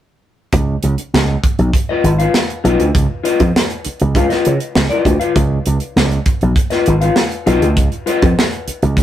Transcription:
0.52 slap bass C#2, kick, closed hi-hat
0.83 slap bass C#2, closed hi-hat
0.98 closed hi-hat
1.13 slap bass C#2, snare
1.44 kick, closed hi-hat
1.58 slap bass B1, closed hi-hat
1.74 kick, closed hi-hat
1.89 clean electric guitar F4 B4 D#5
2.03 slap bass G#1, closed hi-hat
2.19 clean electric guitar F4 B4 F5, closed hi-hat
2.34 snare
2.50 closed hi-hat
2.64 slap bass B1, clean electric guitar F4 B4 D#5, closed hi-hat
2.79 slap bass D2, closed hi-hat
2.95 slap bass C#2, kick, closed hi-hat
3.24 clean electric guitar F4 B4 D#5, closed hi-hat
3.40 slap bass F2, kick, closed hi-hat
3.56 snare
3.70 closed hi-hat
3.85 muted slap bass stroke, closed hi-hat
4.00 slap bass C#2, closed hi-hat
4.15 slap bass C#2, clean electric guitar F4 B4 F5, kick, closed hi-hat
4.30 clean electric guitar F4 B4 D#5, snare, closed hi-hat
4.45 slap bass C#3, closed hi-hat
4.60 closed hi-hat
4.75 slap bass C#2, snare
4.89 clean electric guitar F4 B4 D#5, closed hi-hat
5.05 slap bass D2, kick, closed hi-hat
5.20 clean electric guitar F4 B4 F5, closed hi-hat
5.36 slap bass C#2, kick, closed hi-hat
5.66 slap bass C#2, closed hi-hat
5.80 closed hi-hat
5.96 slap bass C#2, snare
6.11 closed hi-hat
6.26 kick, closed hi-hat
6.41 slap bass B1, closed hi-hat
6.56 kick, closed hi-hat
6.70 clean electric guitar F4 B4 D#5, snare, closed hi-hat
6.86 slap bass G#1, closed hi-hat
7.01 clean electric guitar F4 B4 F5, closed hi-hat
7.16 snare
7.31 closed hi-hat
7.46 slap bass B1, clean electric guitar F4 B4 D#5, closed hi-hat
7.62 slap bass D2, closed hi-hat
7.77 slap bass C#2, kick, closed hi-hat
7.92 closed hi-hat
8.06 clean electric guitar F4 B4 D#5, closed hi-hat
8.22 slap bass F2, kick, closed hi-hat
8.39 snare
8.53 closed hi-hat
8.67 muted slap bass stroke, closed hi-hat
8.82 slap bass C#2, closed hi-hat
8.97 slap bass C#2, kick, closed hi-hat

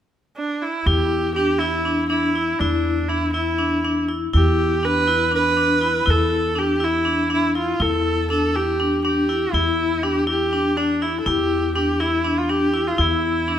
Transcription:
0.38 viola D4
0.62 viola E4
0.86 upright bass E2, vibraphone E4, viola G4
1.35 vibraphone D4, viola G4
1.58 viola E4, vibraphone E4
1.85 vibraphone D4
2.08 vibraphone D4, viola E4
2.35 vibraphone E4
2.59 upright bass E2, viola D4, vibraphone E4
3.08 vibraphone D4, viola E4
3.33 viola E4, vibraphone E4
3.59 vibraphone D4
3.85 vibraphone D4
4.09 vibraphone E4
4.33 upright bass E2, vibraphone E4, viola G4
4.83 vibraphone D4, viola B4
5.08 vibraphone E4
5.32 vibraphone D4, viola B4
5.57 vibraphone D4
5.81 vibraphone E4
6.06 upright bass E2, vibraphone E4
6.10 viola A4
6.55 vibraphone D4, viola G4
6.80 vibraphone E4, viola E4
7.05 vibraphone D4
7.30 vibraphone D4, viola E4
7.55 vibraphone E4, viola F4
7.80 upright bass E2, vibraphone E4, viola A4
8.30 vibraphone D4, viola A4
8.54 vibraphone E4, viola G4
8.80 vibraphone D4
9.04 vibraphone D4, viola G4
9.29 vibraphone E4
9.53 upright bass E2, viola E4, vibraphone E4
10.03 vibraphone D4, viola G4
10.27 vibraphone E4, viola G4
10.53 vibraphone D4
10.77 viola D4, vibraphone D4
11.02 viola E4, vibraphone E4
11.20 viola A4
11.26 upright bass E2, vibraphone E4, viola G4
11.75 vibraphone D4, viola G4
12.00 vibraphone E4, viola E4
12.25 vibraphone D4
12.38 viola F4
12.50 vibraphone D4, viola G4
12.74 vibraphone E4
12.87 viola F4
12.98 upright bass E2, vibraphone E4, viola E4
13.48 vibraphone D4

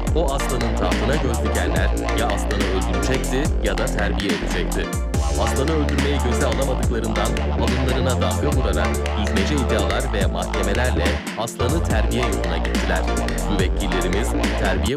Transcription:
Already playing: wobble bass F1, supersaw synth F3 A#3 D4
0.07 kick, closed hi-hat
0.28 closed hi-hat
0.40 synth stab A#3 F4 D5, finger snap
0.49 closed hi-hat
0.61 wobble bass A#1, finger snap
0.82 wobble bass A#1
0.92 snare, closed hi-hat
1.13 snare, closed hi-hat
1.24 wobble bass D2
1.34 closed hi-hat
1.45 synth stab A#3 F4 D5
1.55 open hi-hat
1.67 wobble bass A#1
1.76 wobble bass A#1, supersaw synth C4, kick, closed hi-hat
1.97 closed hi-hat
2.09 synth stab A#3 F4 D5, finger snap
2.18 wobble bass A#1, closed hi-hat
2.30 finger snap
2.51 finger snap
2.60 snare, closed hi-hat
2.82 closed hi-hat
2.93 synth stab A#3 F4 D5
3.03 wobble bass A#1, closed hi-hat
3.14 wobble bass F1, finger snap
3.24 open hi-hat
3.45 kick, closed hi-hat
3.66 closed hi-hat
3.78 finger snap
3.87 closed hi-hat
3.99 wobble bass A#1, finger snap
4.20 finger snap
4.29 snare, closed hi-hat
4.41 wobble bass F1
4.51 snare, closed hi-hat
4.72 closed hi-hat
4.83 synth stab A#3 F4 D5
4.93 kick, open hi-hat
5.14 wobble bass D2, supersaw synth A3 D4, kick, closed hi-hat, crash
5.35 closed hi-hat
5.47 synth stab A3 F4 D5, finger snap
5.56 wobble bass D2, closed hi-hat
5.68 finger snap
5.89 finger snap
5.98 snare, closed hi-hat
6.20 closed hi-hat
6.31 synth stab A3 F4 D5
6.41 wobble bass D2, closed hi-hat
6.52 wobble bass A1, finger snap
6.62 open hi-hat
6.83 kick, closed hi-hat
7.04 closed hi-hat
7.16 synth stab A3 F4 D5, finger snap
7.25 closed hi-hat
7.37 wobble bass D2, finger snap
7.58 wobble bass D2
7.67 snare, closed hi-hat
7.89 snare, closed hi-hat
8.00 wobble bass F2
8.10 closed hi-hat
8.21 synth stab A3 F4 D5
8.31 open hi-hat
8.43 wobble bass D2
8.52 wobble bass D2, supersaw synth E5, kick, closed hi-hat
8.73 closed hi-hat
8.85 synth stab A3 F4 D5, finger snap
8.94 wobble bass D2, closed hi-hat
9.06 finger snap
9.27 finger snap
9.37 snare, closed hi-hat
9.58 closed hi-hat
9.69 synth stab A3 F4 D5
9.79 wobble bass D2, closed hi-hat
9.90 wobble bass A1, finger snap
10.00 open hi-hat
10.21 kick, closed hi-hat
10.42 closed hi-hat
10.54 synth stab A3 F4 D5, finger snap
10.63 closed hi-hat
10.75 wobble bass D2, finger snap
10.85 open hi-hat
10.96 wobble bass D2
11.06 snare, closed hi-hat
11.27 snare, closed hi-hat
11.48 closed hi-hat
11.59 wobble bass F2, synth stab A3 F4 D5
11.69 kick, open hi-hat
11.90 wobble bass A#1, supersaw synth F3 A#3 D4, kick, closed hi-hat
12.11 closed hi-hat
12.23 synth stab A#3 F4 D5, finger snap
12.32 wobble bass A#1, closed hi-hat
12.44 finger snap
12.65 finger snap
12.75 snare, closed hi-hat
12.96 closed hi-hat
13.07 synth stab A#3 F4 D5
13.17 wobble bass A#1, closed hi-hat
13.28 wobble bass F1, finger snap
13.38 open hi-hat
13.59 kick, closed hi-hat
13.80 closed hi-hat
13.92 synth stab A#3 F4 D5, finger snap
14.01 closed hi-hat
14.13 wobble bass A#1, finger snap
14.34 wobble bass A#1
14.44 snare, closed hi-hat
14.65 snare, closed hi-hat
14.76 wobble bass D2

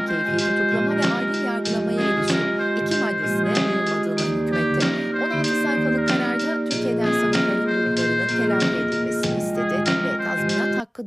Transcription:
Already playing: vibraphone G#3 F4 D#5 G5
0.08 muted trumpet C5
0.25 fingered electric bass G#1, vibraphone G#3 F4 G4 D#5
0.39 muted trumpet C5, closed hi-hat
0.59 muted fingered electric bass stroke
0.71 fingered electric bass A#1, vibraphone G#3 F4 G4 D#5
0.90 muted trumpet A#4
1.02 snare, closed hi-hat
1.34 closed hi-hat
1.64 fingered electric bass F1, vibraphone G#3 F4 G4 D#5, closed hi-hat
1.97 muted trumpet G#4, snare
2.16 fingered electric bass G#1, vibraphone G#3 F4 G4 D#5
2.28 vibraphone G#3 F4 G4 D#5, snare, closed hi-hat
2.32 muted trumpet A#4
2.59 muted trumpet C5
2.81 fingered electric bass G#1
2.90 muted trumpet C5, closed hi-hat
3.12 muted fingered electric bass stroke
3.22 fingered electric bass A#1, vibraphone G#3 F4 G4 D#5
3.44 muted trumpet G#4
3.53 vibraphone G#3 F4 G4 D#5, snare, closed hi-hat
3.86 vibraphone G#3 F4 G4 D#5, closed hi-hat
4.17 fingered electric bass D#2, vibraphone A#3 D#4 G4 D5, closed hi-hat
4.52 muted trumpet G4
4.70 fingered electric bass D2
4.80 muted trumpet A#4, snare, closed hi-hat
5.14 muted trumpet C5
5.32 fingered electric bass D2, vibraphone A#3 D#4 G4 D5
5.44 muted trumpet C5, closed hi-hat
5.65 muted fingered electric bass stroke
5.73 fingered electric bass D#2, vibraphone A#3 D#4 G4 D5
5.97 muted trumpet A#4
6.08 snare, closed hi-hat
6.39 closed hi-hat
6.71 fingered electric bass A#1, vibraphone A#3 F4 G#4 D#5, closed hi-hat
7.04 muted trumpet G#4, snare
7.20 fingered electric bass C2, vibraphone A#3 F4 G#4 D#5
7.33 vibraphone A#3 F4 G#4 D#5, muted trumpet A#4, snare, closed hi-hat
7.67 muted trumpet C5
7.86 fingered electric bass A#1
7.97 fingered electric bass A#2, muted trumpet C5, closed hi-hat
8.29 fingered electric bass A#1, vibraphone A#3 F4 G#4 D#5, closed hi-hat
8.49 muted trumpet A#4
8.60 fingered electric bass D#1, vibraphone A#3 F4 G#4 D#5, snare, closed hi-hat
8.92 fingered electric bass E1, vibraphone A#3 F4 G#4 D#5, closed hi-hat
9.23 fingered electric bass F1, vibraphone G#3 F4 D#5 G5, kick, closed hi-hat
9.57 muted trumpet G#4
9.76 fingered electric bass G#1
9.85 muted trumpet A#4, snare, closed hi-hat
10.19 muted trumpet C5
10.36 fingered electric bass G#1, vibraphone G#3 F4 G4 D#5
10.49 muted trumpet C5, closed hi-hat
10.70 muted fingered electric bass stroke

